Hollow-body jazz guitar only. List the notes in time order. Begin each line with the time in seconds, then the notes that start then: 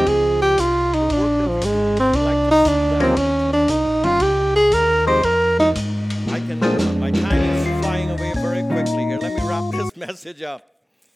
Already playing: F3 C4 D#4 G#4
3.00 D#3 G3 C#4 F4
4.04 D#3 G3 C#4 F4
6.62 G#3 C4 D4
7.31 D#3 G3 C#4 F4
8.70 D#3 G3 C#4 F4